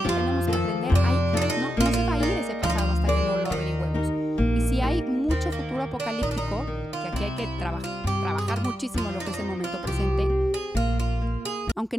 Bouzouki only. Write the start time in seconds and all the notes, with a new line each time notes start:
0.09 F4
0.53 A4
0.95 D4
1.37 D#4
1.42 D4
1.50 D#4
1.80 F4
1.86 D#4
1.94 F4
2.23 D#4
2.63 F4
2.70 D#4
2.78 F4
3.09 D4
3.45 F4
3.52 D#4
5.31 C4
5.52 A#3
6.00 D4
6.23 D#4
6.31 D4
6.38 D#4
6.93 F4
7.16 E4
7.38 E4
7.84 F4
8.07 G4
8.38 G#4
8.48 G4
8.56 F4
8.64 G4
8.98 F4
9.20 D#4
9.27 D4
9.34 D#4
9.64 F4
9.87 G4
10.54 G#4
10.77 F4
10.99 F4
11.45 G#4